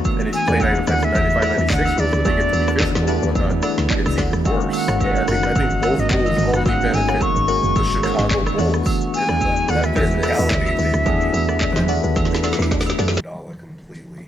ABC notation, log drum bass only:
X:1
M:4/4
L:1/16
Q:"Swing 16ths" 1/4=109
K:Elyd
V:1 name="Log drum bass" clef=bass
z3 E,,3 D,,2 E,,3 E,, =D,,2 ^D,, =D,, | E,,2 E,,3 E,,2 D,, E,, E,, z =D,, z C,, D,, E,, | z3 G,,,3 F,,,2 G,,,3 G,,, F,,,2 G,,, F,,, | G,,,2 G,,,3 G,,,2 F,,, G,,,3 G,,,3 E,,2 |
z3 E,,3 D,,2 E,,3 E,, =D,,2 ^D,, =D,, | E,,2 E,,3 E,,2 D,, E,,3 E,,3 F,,2 |]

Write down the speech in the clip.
and if you play 95, 95, 96 rules where they get to be physical and whatnot, it's even worse. Yeah. I think I think both rules only benefit the Chicago Bulls. And That that in physicality thing, I mean, that negates Iguodala completely.